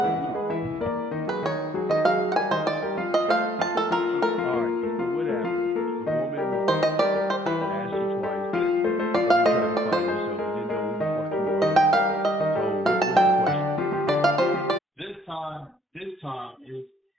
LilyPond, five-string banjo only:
\new Staff \with { instrumentName = "Five-string banjo" } { \time 4/4 \key ees \lydian \tempo 4 = 194 ges''2~ ges''8 r4. | ces''8 des''4. ees''8 f''8.~ f''32 ges''32 aes''8 | c''8 d''4. ees''8 f''4 a''8 | a'8 bes'4 bes'2~ bes'8~ |
bes'2. r4 | r4. c''8 ees''8 d''4 c''8 | b'4 r2. | r4. d''8 f''8 ees''4 d''8 |
c''4 r2. | r4. ees''8 g''8 f''4 ees''8 | r4. f''8 a''8 g''4 fis''8 | r4. d''8 f''8 c''4 d''8 | }